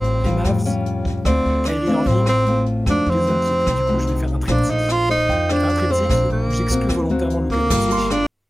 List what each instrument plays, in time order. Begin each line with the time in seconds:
Already playing: upright bass A1, nylon-string guitar A2 G3 F4, tenor saxophone C4
0.04 closed hi-hat
0.24 nylon-string guitar G3 F4, kick, closed hi-hat
0.44 upright bass F2, nylon-string guitar A2, kick, cross-stick, closed hi-hat
0.65 nylon-string guitar G3 C#4 F4, closed hi-hat
0.86 closed hi-hat
1.05 kick, closed hi-hat
1.25 upright bass D2, nylon-string guitar D3 A3 C4 F4, tenor saxophone C4, grand piano D5, kick, cross-stick, closed hi-hat
1.45 upright bass D2, closed hi-hat
1.65 tenor saxophone D4, cross-stick, closed hi-hat
1.86 nylon-string guitar A3 C4 F4, closed hi-hat
2.06 upright bass A1, nylon-string guitar A2, tenor saxophone C4, kick, closed hi-hat
2.26 tenor saxophone C4, cross-stick, closed hi-hat
2.46 nylon-string guitar A3 C4 F4, closed hi-hat
2.66 closed hi-hat
2.86 upright bass F2, nylon-string guitar F3 A3 D#4 F#4, tenor saxophone D4, kick, cross-stick, closed hi-hat
3.06 upright bass F2, tenor saxophone C4, closed hi-hat
3.26 nylon-string guitar A3 D#4 F#4, closed hi-hat
3.47 closed hi-hat
3.66 upright bass C2, nylon-string guitar C3, kick, cross-stick, closed hi-hat
3.87 nylon-string guitar A3 D#4 F#4, closed hi-hat
4.07 closed hi-hat
4.27 closed hi-hat
4.48 upright bass A#1, nylon-string guitar A#3 D4 A4 C5, tenor saxophone D4, kick, cross-stick, closed hi-hat
4.68 upright bass A#1, tenor saxophone D#4, closed hi-hat
4.89 tenor saxophone F4, cross-stick, closed hi-hat
5.09 tenor saxophone D#4, nylon-string guitar A4 C5, closed hi-hat
5.29 upright bass F2, nylon-string guitar F3, grand piano G5, kick, closed hi-hat
5.49 nylon-string guitar D4 A4 C5, tenor saxophone D4, cross-stick, closed hi-hat
5.69 closed hi-hat
5.89 tenor saxophone C4, nylon-string guitar D4 A4 C5, closed hi-hat
6.09 upright bass A#1, nylon-string guitar A#3 D4 A4 C5, kick, cross-stick, closed hi-hat
6.30 upright bass A#1, tenor saxophone A#3, closed hi-hat
6.50 closed hi-hat
6.69 nylon-string guitar A#3 C4 F#4, kick, closed hi-hat
6.89 upright bass D2, nylon-string guitar D3, kick, cross-stick, closed hi-hat
7.09 nylon-string guitar A#3 C4 F#4, closed hi-hat
7.30 closed hi-hat
7.50 tenor saxophone A#3, kick, closed hi-hat
7.70 upright bass G1, nylon-string guitar G3 A#3 F4 A4, kick, cross-stick, crash, shaker
7.90 grand piano C6, closed hi-hat, shaker
8.10 nylon-string guitar A#3 F4 A4, tenor saxophone D4, cross-stick, closed hi-hat